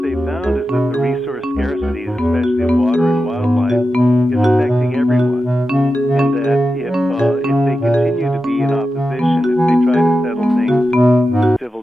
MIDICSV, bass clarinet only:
0, 0, Header, 1, 2, 480
1, 0, Start_track
1, 0, Tempo, 499168
1, 431, Time_signature, 7, 3, 24, 8
1, 11120, End_track
2, 0, Start_track
2, 0, Title_t, "Bass clarinet"
2, 0, Program_c, 0, 71
2, 72, Note_on_c, 0, 39, 65
2, 348, Note_off_c, 0, 39, 0
2, 428, Note_on_c, 0, 37, 75
2, 521, Note_off_c, 0, 37, 0
2, 665, Note_on_c, 0, 47, 74
2, 852, Note_off_c, 0, 47, 0
2, 901, Note_on_c, 0, 49, 69
2, 1090, Note_off_c, 0, 49, 0
2, 1501, Note_on_c, 0, 37, 58
2, 1598, Note_off_c, 0, 37, 0
2, 1746, Note_on_c, 0, 37, 65
2, 1842, Note_off_c, 0, 37, 0
2, 1986, Note_on_c, 0, 44, 62
2, 2081, Note_off_c, 0, 44, 0
2, 2103, Note_on_c, 0, 40, 77
2, 2292, Note_off_c, 0, 40, 0
2, 2466, Note_on_c, 0, 40, 77
2, 2654, Note_off_c, 0, 40, 0
2, 2828, Note_on_c, 0, 52, 79
2, 3108, Note_off_c, 0, 52, 0
2, 3195, Note_on_c, 0, 44, 61
2, 3473, Note_off_c, 0, 44, 0
2, 3558, Note_on_c, 0, 46, 75
2, 3650, Note_off_c, 0, 46, 0
2, 3794, Note_on_c, 0, 47, 77
2, 4072, Note_off_c, 0, 47, 0
2, 4151, Note_on_c, 0, 44, 90
2, 4430, Note_off_c, 0, 44, 0
2, 4511, Note_on_c, 0, 47, 74
2, 4698, Note_off_c, 0, 47, 0
2, 4873, Note_on_c, 0, 47, 76
2, 5059, Note_off_c, 0, 47, 0
2, 5235, Note_on_c, 0, 47, 77
2, 5421, Note_off_c, 0, 47, 0
2, 5477, Note_on_c, 0, 49, 77
2, 5662, Note_off_c, 0, 49, 0
2, 5833, Note_on_c, 0, 49, 87
2, 6020, Note_off_c, 0, 49, 0
2, 6193, Note_on_c, 0, 49, 81
2, 6472, Note_off_c, 0, 49, 0
2, 6558, Note_on_c, 0, 54, 75
2, 6835, Note_off_c, 0, 54, 0
2, 6914, Note_on_c, 0, 46, 82
2, 7008, Note_off_c, 0, 46, 0
2, 7151, Note_on_c, 0, 49, 81
2, 7430, Note_off_c, 0, 49, 0
2, 7510, Note_on_c, 0, 46, 87
2, 7790, Note_off_c, 0, 46, 0
2, 7879, Note_on_c, 0, 49, 70
2, 8063, Note_off_c, 0, 49, 0
2, 8241, Note_on_c, 0, 49, 72
2, 8424, Note_off_c, 0, 49, 0
2, 8597, Note_on_c, 0, 49, 71
2, 8782, Note_off_c, 0, 49, 0
2, 8837, Note_on_c, 0, 52, 81
2, 9021, Note_off_c, 0, 52, 0
2, 9200, Note_on_c, 0, 52, 87
2, 9383, Note_off_c, 0, 52, 0
2, 9554, Note_on_c, 0, 52, 75
2, 9831, Note_off_c, 0, 52, 0
2, 9915, Note_on_c, 0, 56, 67
2, 10191, Note_off_c, 0, 56, 0
2, 10277, Note_on_c, 0, 49, 74
2, 10368, Note_off_c, 0, 49, 0
2, 10512, Note_on_c, 0, 47, 88
2, 10788, Note_off_c, 0, 47, 0
2, 10869, Note_on_c, 0, 44, 90
2, 11120, Note_off_c, 0, 44, 0
2, 11120, End_track
0, 0, End_of_file